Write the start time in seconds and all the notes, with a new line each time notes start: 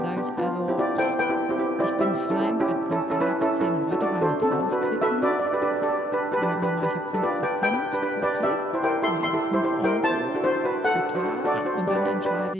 Already playing: G4
0.16 B3 D4 G4
0.37 B3 D4 F4
0.68 C4 E4 G4
0.78 C4 E4 F4 G4 D5
0.98 C4 E4 A4 C5 G5
1.19 B4 G5
1.29 C4 E4 G4
1.49 C4 E4 G4
1.58 C4 E4 G4
1.79 C4 E4 G4 D5
1.99 C4 E4 G4 E5
2.30 C#4 E4 A4
2.39 C#4 E4 A4
2.60 C#4 E4 G4
2.91 C#4 E4 A4
3.10 C#4 E4 A4
3.20 C#4 E4 B4
3.41 C#4 E4 A4
3.60 C#4 E4 A4
3.91 D4 F#4 A4
4.00 D4 F#4 A4 D5
4.21 D4 F#4 A4 C5
4.42 C4 A4
4.51 D4 F#4 A4
4.71 D4 F#4 B4
4.81 D4 F#4 B4
5.01 D4 F#4 A4 B4 E5
5.21 D4 F#4 B4 D5
5.31 D5
5.39 D5
5.46 D5
5.52 D4 G4 B4 D5
5.62 D4 G4 B4 D5
5.68 D5
5.76 D5
5.82 D4 G4 A4 D5
5.90 D5
6.12 D4 G4 B4
6.32 D4 G4 B4
6.42 D4 G4 B4
6.62 D4 G4 B4
6.82 D4 G4 B4
7.13 D4 G4 A4
7.22 D4 F4 G4 B4 D5
7.43 D4 G4 B4 D5 G5
7.63 B4 G5
7.73 D4 G4 B4
7.93 D4 G4 B4
8.02 D4 G4 B4
8.22 D4 G4 B4 D5
8.43 D4 G4 D5 E5
8.73 E4 G4 C5
8.82 E4 G4 A#4 C5 G5
9.02 E4 G4 A4 E5 C6
9.23 E5 C6
9.33 E4 G4 A4
9.53 E4 G4 C5
9.63 E4 G4 C5
9.83 E4 G4 A#4 C5 G5
10.03 E4 G4 C5 A5
10.34 D4 F#4 A4
10.44 D4 E4 F#4 C5
10.64 D4 F#4 B4
10.84 A4 F#5
10.94 D4 F#4 A4
11.15 D4 F#4 C5
11.24 D4 F#4 A4
11.44 D4 F#4 A4 D5
11.65 D4 F#4 C5
11.87 G4 D5
11.94 D4 G4 B4 D5
12.02 D4 G4 D5
12.07 B4 D5
12.17 D5
12.25 D4 G4 B4 D5
12.32 D5
12.39 D5
12.47 D5